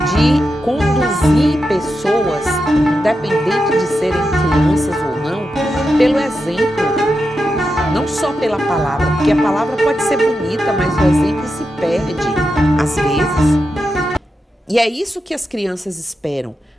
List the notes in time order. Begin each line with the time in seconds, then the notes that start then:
Already playing: A2 D3 A3 F4
0.15 D4, tabla na, tabla ge
0.25 A3
0.38 A4
0.74 A3
0.79 G4, tabla tin, tabla ge
1.00 F4, tabla ke
1.21 D3 D4 A4, tabla na, tabla ge
1.42 A4, tabla te
1.63 A4, tabla na
1.70 A3
1.84 A4, tabla te
2.04 G4, tabla te
2.14 tabla te
2.20 A3
2.24 A4, tabla ke
2.35 tabla te
2.45 F4, tabla tin, tabla ge
2.66 A2 D4, tabla na
2.76 tabla ke
2.86 tabla na
3.07 A4, tabla te
3.18 D3
3.28 A4, tabla tin
3.49 G4, tabla na
3.67 A3 A4, tabla te
3.89 A4, tabla te
4.11 G4, tabla na, tabla ge
4.15 A3
4.32 F4, tabla ge
4.52 D4, tabla na, tabla ge
4.65 A2
4.72 A4, tabla te
4.92 A4, tabla na
5.13 D3 A4, tabla te
5.33 tabla te
5.43 tabla te
5.53 C4, tabla ke
5.61 A3, tabla te
5.74 C4, tabla tin, tabla ge
5.87 D4
5.94 tabla na
6.04 tabla ke
6.09 A3
6.15 A4, tabla na
6.35 A4, tabla te
6.55 A2 A4, tabla tin
6.76 G4, tabla na
6.96 A4, tabla te
7.06 D3
7.17 A4, tabla te
7.37 G4, tabla te
7.47 tabla te
7.54 A3 F4, tabla ke
7.67 tabla te
7.77 D4, tabla na, tabla ge
7.98 A4, tabla te
8.03 A3
8.18 A4, tabla na
8.38 A4, tabla te
8.50 A2
8.58 G4, tabla te
8.69 tabla te
8.78 tabla ke
8.89 tabla te
8.97 D3 F4, tabla tin, tabla ge
9.18 D4, tabla na
9.28 tabla ke
9.38 A4, tabla na
9.46 A3
9.59 A4, tabla te
9.78 A4, tabla tin
9.94 A3
9.98 G4, tabla na
10.19 A4, tabla te
10.39 A2 A4, tabla te
10.59 G4, tabla te
10.69 tabla te
10.78 F4, tabla ke
10.88 D3, tabla te
10.98 D4, tabla na, tabla ge
11.18 A4, tabla te
11.35 A3, tabla na
11.58 tabla te
11.77 A4, tabla te
11.84 A3, tabla te
11.98 A4, tabla ke
12.08 tabla te
12.18 G4, tabla ke
12.30 A2
12.36 F4, tabla ke
12.56 D4, tabla na, tabla ge
12.77 D3 A4
12.97 G4, tabla ke
13.17 F4, tabla ke
13.24 A3
13.37 D4, tabla na, tabla ge
13.72 A3
13.76 G4, tabla ke
13.95 F4, tabla ke
14.10 F4